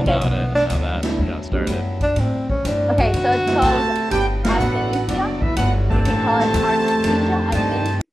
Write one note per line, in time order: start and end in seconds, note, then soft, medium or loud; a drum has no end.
0.00 0.20 C2 medium
0.06 0.26 C#4 medium
0.06 kick medium
0.06 ride soft
0.20 0.69 B1 medium
0.20 0.56 G2 soft
0.20 0.57 F#3 soft
0.20 0.57 B3 soft
0.20 0.58 E4 medium
0.20 ride medium
0.25 0.54 B3 medium
0.55 0.64 D4 loud
0.55 snare soft
0.70 1.17 D2 loud
0.70 1.05 G2 medium
0.70 1.05 F#3 medium
0.70 1.06 B3 medium
0.70 1.06 E4 medium
0.70 hi-hat pedal medium
0.70 ride medium
1.03 1.17 F#3 medium
1.03 1.17 A3 medium
1.03 1.17 B3 medium
1.03 1.18 D4 medium
1.03 1.18 E4 medium
1.03 snare medium
1.03 ride medium
1.18 1.66 E2 medium
1.18 1.54 G2 medium
1.18 1.54 F#3 medium
1.18 1.55 B3 medium
1.18 1.55 E4 medium
1.52 1.66 F#3 medium
1.52 1.66 A3 medium
1.52 1.66 B3 medium
1.52 1.66 D4 medium
1.52 1.66 G4 medium
1.52 kick medium
1.67 2.15 F#2 medium
1.67 2.02 G2 medium
1.67 2.03 F#3 medium
1.67 2.03 B3 medium
1.67 2.04 E4 medium
1.67 hi-hat pedal soft
1.67 ride medium
2.01 2.21 D4 loud
2.01 kick soft
2.01 ride soft
2.16 2.51 A2 medium
2.16 2.63 A2 medium
2.16 2.52 G3 medium
2.16 2.52 C4 soft
2.16 2.49 C4 medium
2.16 2.52 E4 medium
2.16 ride medium
2.50 2.68 C#4 loud
2.50 kick medium
2.64 3.12 G2 medium
2.64 2.99 A2 medium
2.64 3.00 G3 medium
2.64 3.00 C4 medium
2.64 3.01 D4 medium
2.64 3.01 E4 medium
2.64 hi-hat pedal medium
2.64 ride medium
2.98 4.04 F#4 loud
2.98 kick medium
2.98 ride medium
3.13 3.61 F#2 medium
3.13 3.48 D3 medium
3.13 3.49 C4 medium
3.13 3.49 F#4 medium
3.13 3.50 B4 medium
3.13 ride medium
3.31 snare soft
3.46 3.61 F#3 medium
3.46 3.61 A3 medium
3.46 3.61 B3 medium
3.46 3.61 C4 medium
3.46 3.61 E4 medium
3.46 snare soft
3.46 ride medium
3.62 4.08 C3 medium
3.62 4.08 F#3 medium
3.62 4.08 A3 medium
3.62 4.08 F#4 loud
3.62 4.08 C5 loud
3.62 4.08 E5 medium
3.62 4.08 A5 loud
3.62 kick medium
3.62 hi-hat pedal medium
3.62 crash medium
3.62 ride medium
3.95 ride medium
4.10 4.58 G1 medium
4.10 4.46 G2 soft
4.10 4.47 F#3 soft
4.10 4.25 B3 medium
4.10 4.47 B3 medium
4.10 4.25 D4 medium
4.10 4.26 D4 medium
4.10 4.25 G4 medium
4.10 4.26 A4 medium
4.10 4.26 B4 medium
4.10 4.26 G5 loud
4.10 ride medium
4.15 4.48 E4 medium
4.44 4.55 E3 medium
4.44 4.55 A3 medium
4.44 5.05 B3 loud
4.44 4.55 B3 medium
4.44 5.05 D4 medium
4.44 4.55 F#4 loud
4.44 5.05 F#4 medium
4.44 5.04 A4 loud
4.44 5.04 B4 medium
4.44 5.04 F#5 loud
4.44 snare loud
4.44 ride medium
4.59 5.07 A1 loud
4.59 4.94 G2 medium
4.59 4.95 F#3 medium
4.59 4.95 B3 medium
4.59 4.96 E4 medium
4.59 hi-hat pedal medium
4.93 ride medium
5.08 5.55 F#1 medium
5.08 5.43 G2 medium
5.08 5.43 F#3 soft
5.08 5.41 F#3 medium
5.08 5.42 B3 medium
5.08 5.44 B3 medium
5.08 5.41 B3 medium
5.08 5.42 D4 medium
5.08 5.44 E4 medium
5.08 5.42 F#4 medium
5.08 5.40 A4 medium
5.08 5.42 D5 medium
5.08 ride medium
5.42 5.57 F#3 medium
5.42 5.56 B3 medium
5.42 5.56 D4 medium
5.42 5.57 E4 medium
5.42 5.56 A4 medium
5.42 5.56 B4 medium
5.42 5.57 E5 medium
5.42 kick medium
5.56 6.04 G1 loud
5.56 5.92 G2 medium
5.56 5.92 F#3 medium
5.56 5.72 B3 medium
5.56 5.93 B3 medium
5.56 5.72 D4 medium
5.56 5.93 E4 medium
5.56 5.72 F#4 medium
5.56 5.72 A4 medium
5.56 5.72 B4 medium
5.56 5.72 F#5 loud
5.56 hi-hat pedal medium
5.56 ride medium
5.90 7.48 C3 loud
5.90 6.99 E3 loud
5.90 6.51 E3 loud
5.90 6.51 A3 medium
5.90 7.48 A3 loud
5.90 6.51 C4 medium
5.90 6.51 D4 loud
5.90 7.00 F#4 loud
5.90 7.48 C5 loud
5.90 7.00 E5 loud
5.90 7.48 A5 loud
5.90 kick medium
6.05 6.53 A1 medium
6.05 6.40 F#2 soft
6.05 6.41 E3 medium
6.05 6.42 A3 medium
6.05 6.42 C4 soft
6.05 ride medium
6.39 snare medium
6.53 7.01 E2 loud
6.53 6.89 F#2 medium
6.53 6.89 E3 medium
6.53 6.90 A3 medium
6.53 6.90 C4 medium
6.53 hi-hat pedal medium
6.53 ride medium
6.88 ride medium
7.03 7.38 F2 medium
7.03 7.50 F2 medium
7.03 7.38 D#3 medium
7.03 7.51 D#3 loud
7.03 7.51 A3 medium
7.03 7.39 A3 medium
7.03 7.51 D4 medium
7.03 7.39 D4 medium
7.03 7.51 G4 loud
7.03 ride medium
7.51 7.87 F2 medium
7.51 7.99 G2 loud
7.51 7.98 C3 medium
7.51 7.87 D#3 medium
7.51 7.98 D#3 medium
7.51 8.02 D#3 medium
7.51 7.87 A3 medium
7.51 8.01 A3 medium
7.51 7.98 A3 medium
7.51 7.87 D4 medium
7.51 8.01 D#4 medium
7.51 8.01 G4 medium
7.51 7.98 G4 medium
7.51 7.98 C5 medium
7.51 7.98 D#5 medium
7.51 7.98 A5 loud
7.51 hi-hat pedal medium
7.51 ride medium
7.85 ride medium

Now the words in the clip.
about it and how that got started. Okay, so it's called Artemisia. You can call it Artemisia, I think.